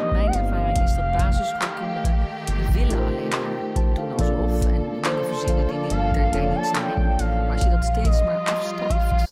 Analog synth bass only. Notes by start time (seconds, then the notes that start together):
0.34 G1
0.76 F1
2.48 G1
2.91 A1
4.19 A#1
5.91 G1
6.34 F1
7.19 A1
7.62 A#1